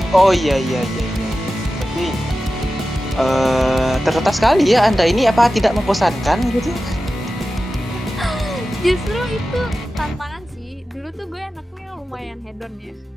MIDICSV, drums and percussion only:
0, 0, Header, 1, 2, 480
1, 0, Start_track
1, 0, Key_signature, 2, "major"
1, 0, Tempo, 329489
1, 727, Time_signature, 4, 2, 24, 8
1, 18225, End_track
2, 0, Start_track
2, 0, Title_t, "Drums"
2, 20, Note_on_c, 9, 49, 69
2, 22, Note_on_c, 9, 36, 101
2, 165, Note_off_c, 9, 49, 0
2, 168, Note_off_c, 9, 36, 0
2, 255, Note_on_c, 9, 49, 73
2, 256, Note_on_c, 9, 38, 109
2, 401, Note_off_c, 9, 49, 0
2, 402, Note_off_c, 9, 38, 0
2, 496, Note_on_c, 9, 49, 64
2, 500, Note_on_c, 9, 36, 93
2, 642, Note_off_c, 9, 49, 0
2, 645, Note_off_c, 9, 36, 0
2, 739, Note_on_c, 9, 36, 116
2, 741, Note_on_c, 9, 49, 91
2, 885, Note_off_c, 9, 36, 0
2, 887, Note_off_c, 9, 49, 0
2, 969, Note_on_c, 9, 49, 54
2, 1115, Note_off_c, 9, 49, 0
2, 1205, Note_on_c, 9, 49, 89
2, 1206, Note_on_c, 9, 38, 125
2, 1350, Note_off_c, 9, 49, 0
2, 1352, Note_off_c, 9, 38, 0
2, 1448, Note_on_c, 9, 49, 62
2, 1453, Note_on_c, 9, 36, 95
2, 1594, Note_off_c, 9, 49, 0
2, 1599, Note_off_c, 9, 36, 0
2, 1682, Note_on_c, 9, 49, 86
2, 1691, Note_on_c, 9, 36, 125
2, 1827, Note_off_c, 9, 49, 0
2, 1837, Note_off_c, 9, 36, 0
2, 1923, Note_on_c, 9, 49, 71
2, 1930, Note_on_c, 9, 36, 91
2, 2069, Note_off_c, 9, 49, 0
2, 2076, Note_off_c, 9, 36, 0
2, 2156, Note_on_c, 9, 49, 100
2, 2158, Note_on_c, 9, 38, 111
2, 2302, Note_off_c, 9, 49, 0
2, 2303, Note_off_c, 9, 38, 0
2, 2408, Note_on_c, 9, 36, 91
2, 2409, Note_on_c, 9, 49, 72
2, 2553, Note_off_c, 9, 36, 0
2, 2555, Note_off_c, 9, 49, 0
2, 2640, Note_on_c, 9, 49, 85
2, 2647, Note_on_c, 9, 36, 119
2, 2786, Note_off_c, 9, 49, 0
2, 2793, Note_off_c, 9, 36, 0
2, 2886, Note_on_c, 9, 49, 66
2, 3031, Note_off_c, 9, 49, 0
2, 3108, Note_on_c, 9, 49, 93
2, 3110, Note_on_c, 9, 38, 124
2, 3254, Note_off_c, 9, 49, 0
2, 3256, Note_off_c, 9, 38, 0
2, 3359, Note_on_c, 9, 36, 92
2, 3360, Note_on_c, 9, 49, 68
2, 3505, Note_off_c, 9, 36, 0
2, 3506, Note_off_c, 9, 49, 0
2, 3583, Note_on_c, 9, 49, 83
2, 3595, Note_on_c, 9, 36, 121
2, 3729, Note_off_c, 9, 49, 0
2, 3740, Note_off_c, 9, 36, 0
2, 3824, Note_on_c, 9, 49, 64
2, 3830, Note_on_c, 9, 36, 94
2, 3969, Note_off_c, 9, 49, 0
2, 3976, Note_off_c, 9, 36, 0
2, 4068, Note_on_c, 9, 49, 87
2, 4069, Note_on_c, 9, 38, 110
2, 4213, Note_off_c, 9, 49, 0
2, 4215, Note_off_c, 9, 38, 0
2, 4309, Note_on_c, 9, 36, 98
2, 4314, Note_on_c, 9, 49, 69
2, 4455, Note_off_c, 9, 36, 0
2, 4459, Note_off_c, 9, 49, 0
2, 4528, Note_on_c, 9, 49, 82
2, 4544, Note_on_c, 9, 36, 110
2, 4674, Note_off_c, 9, 49, 0
2, 4690, Note_off_c, 9, 36, 0
2, 4787, Note_on_c, 9, 49, 58
2, 4933, Note_off_c, 9, 49, 0
2, 5029, Note_on_c, 9, 49, 92
2, 5030, Note_on_c, 9, 38, 122
2, 5174, Note_off_c, 9, 49, 0
2, 5176, Note_off_c, 9, 38, 0
2, 5258, Note_on_c, 9, 49, 67
2, 5262, Note_on_c, 9, 36, 95
2, 5404, Note_off_c, 9, 49, 0
2, 5408, Note_off_c, 9, 36, 0
2, 5495, Note_on_c, 9, 49, 92
2, 5501, Note_on_c, 9, 36, 125
2, 5640, Note_off_c, 9, 49, 0
2, 5647, Note_off_c, 9, 36, 0
2, 5739, Note_on_c, 9, 49, 70
2, 5743, Note_on_c, 9, 36, 93
2, 5885, Note_off_c, 9, 49, 0
2, 5889, Note_off_c, 9, 36, 0
2, 5978, Note_on_c, 9, 38, 70
2, 6123, Note_off_c, 9, 38, 0
2, 6220, Note_on_c, 9, 38, 100
2, 6366, Note_off_c, 9, 38, 0
2, 6464, Note_on_c, 9, 46, 61
2, 6465, Note_on_c, 9, 36, 114
2, 6610, Note_off_c, 9, 46, 0
2, 6611, Note_off_c, 9, 36, 0
2, 6932, Note_on_c, 9, 46, 62
2, 6934, Note_on_c, 9, 38, 109
2, 7078, Note_off_c, 9, 46, 0
2, 7079, Note_off_c, 9, 38, 0
2, 7186, Note_on_c, 9, 36, 79
2, 7331, Note_off_c, 9, 36, 0
2, 7430, Note_on_c, 9, 46, 54
2, 7431, Note_on_c, 9, 36, 103
2, 7576, Note_off_c, 9, 46, 0
2, 7577, Note_off_c, 9, 36, 0
2, 7907, Note_on_c, 9, 46, 51
2, 7909, Note_on_c, 9, 38, 114
2, 8053, Note_off_c, 9, 46, 0
2, 8054, Note_off_c, 9, 38, 0
2, 8154, Note_on_c, 9, 36, 92
2, 8300, Note_off_c, 9, 36, 0
2, 8390, Note_on_c, 9, 46, 51
2, 8396, Note_on_c, 9, 36, 109
2, 8536, Note_off_c, 9, 46, 0
2, 8542, Note_off_c, 9, 36, 0
2, 8877, Note_on_c, 9, 46, 63
2, 8879, Note_on_c, 9, 38, 120
2, 9023, Note_off_c, 9, 46, 0
2, 9025, Note_off_c, 9, 38, 0
2, 9116, Note_on_c, 9, 36, 83
2, 9262, Note_off_c, 9, 36, 0
2, 9358, Note_on_c, 9, 36, 106
2, 9358, Note_on_c, 9, 46, 58
2, 9504, Note_off_c, 9, 36, 0
2, 9504, Note_off_c, 9, 46, 0
2, 9838, Note_on_c, 9, 46, 54
2, 9839, Note_on_c, 9, 38, 101
2, 9984, Note_off_c, 9, 46, 0
2, 9985, Note_off_c, 9, 38, 0
2, 10079, Note_on_c, 9, 36, 82
2, 10225, Note_off_c, 9, 36, 0
2, 10306, Note_on_c, 9, 46, 57
2, 10315, Note_on_c, 9, 36, 106
2, 10452, Note_off_c, 9, 46, 0
2, 10461, Note_off_c, 9, 36, 0
2, 10790, Note_on_c, 9, 46, 59
2, 10791, Note_on_c, 9, 38, 116
2, 10936, Note_off_c, 9, 46, 0
2, 10937, Note_off_c, 9, 38, 0
2, 11035, Note_on_c, 9, 36, 87
2, 11181, Note_off_c, 9, 36, 0
2, 11275, Note_on_c, 9, 46, 52
2, 11278, Note_on_c, 9, 36, 108
2, 11421, Note_off_c, 9, 46, 0
2, 11424, Note_off_c, 9, 36, 0
2, 11754, Note_on_c, 9, 46, 51
2, 11756, Note_on_c, 9, 38, 104
2, 11900, Note_off_c, 9, 46, 0
2, 11902, Note_off_c, 9, 38, 0
2, 11999, Note_on_c, 9, 36, 89
2, 12144, Note_off_c, 9, 36, 0
2, 12229, Note_on_c, 9, 46, 53
2, 12237, Note_on_c, 9, 36, 100
2, 12375, Note_off_c, 9, 46, 0
2, 12383, Note_off_c, 9, 36, 0
2, 12710, Note_on_c, 9, 46, 57
2, 12711, Note_on_c, 9, 38, 110
2, 12855, Note_off_c, 9, 46, 0
2, 12857, Note_off_c, 9, 38, 0
2, 12964, Note_on_c, 9, 36, 85
2, 13109, Note_off_c, 9, 36, 0
2, 13207, Note_on_c, 9, 36, 106
2, 13221, Note_on_c, 9, 38, 57
2, 13353, Note_off_c, 9, 36, 0
2, 13367, Note_off_c, 9, 38, 0
2, 13452, Note_on_c, 9, 48, 70
2, 13598, Note_off_c, 9, 48, 0
2, 13675, Note_on_c, 9, 45, 77
2, 13820, Note_off_c, 9, 45, 0
2, 13924, Note_on_c, 9, 43, 82
2, 14070, Note_off_c, 9, 43, 0
2, 14167, Note_on_c, 9, 36, 105
2, 14174, Note_on_c, 9, 38, 85
2, 14312, Note_off_c, 9, 36, 0
2, 14320, Note_off_c, 9, 38, 0
2, 14528, Note_on_c, 9, 36, 100
2, 14531, Note_on_c, 9, 57, 90
2, 14673, Note_off_c, 9, 36, 0
2, 14677, Note_off_c, 9, 57, 0
2, 18225, End_track
0, 0, End_of_file